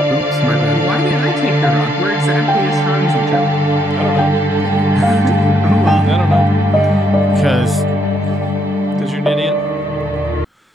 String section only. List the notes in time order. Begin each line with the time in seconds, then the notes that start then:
Already playing: D3 A4 D5 F5
2.52 G3
9.29 D#3
9.80 A#2
10.24 F4